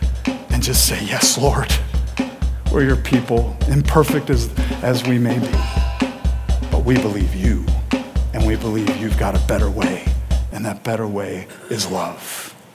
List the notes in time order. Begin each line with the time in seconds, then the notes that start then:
0.02 kick, closed hi-hat
0.15 closed hi-hat
0.25 finger snap, snare, closed hi-hat
0.50 kick, closed hi-hat
0.75 kick, closed hi-hat
0.88 snare
0.99 closed hi-hat
1.22 finger snap, snare, closed hi-hat
1.34 closed hi-hat
1.46 kick, closed hi-hat
1.70 kick, closed hi-hat
1.94 kick, closed hi-hat
2.07 closed hi-hat
2.17 finger snap, snare, closed hi-hat
2.42 kick, closed hi-hat
2.66 kick, closed hi-hat
2.78 snare
2.89 kick, closed hi-hat
3.12 finger snap, snare, closed hi-hat
3.25 closed hi-hat
3.37 kick, closed hi-hat
3.61 kick, closed hi-hat
3.85 kick, closed hi-hat
3.97 closed hi-hat
4.08 finger snap, snare, closed hi-hat
4.33 kick, closed hi-hat
4.57 kick, snare
4.70 snare
4.94 snare
5.05 finger snap
5.30 snare
5.42 snare
5.53 kick, crash
5.77 kick, closed hi-hat
6.00 finger snap, snare, closed hi-hat
6.25 kick, closed hi-hat
6.49 kick, closed hi-hat
6.62 snare
6.72 kick, closed hi-hat
6.86 snare
6.96 finger snap, snare, closed hi-hat
7.09 closed hi-hat
7.20 kick, open hi-hat
7.44 kick, closed hi-hat
7.68 kick, closed hi-hat
7.91 finger snap, snare, closed hi-hat
8.16 kick, closed hi-hat
8.40 kick, closed hi-hat
8.53 snare
8.63 closed hi-hat
8.77 snare
8.87 finger snap, snare, closed hi-hat
9.00 closed hi-hat
9.11 kick, closed hi-hat
9.35 kick, closed hi-hat
9.59 kick, closed hi-hat
9.82 finger snap, snare, closed hi-hat
10.07 kick, closed hi-hat
10.31 kick, closed hi-hat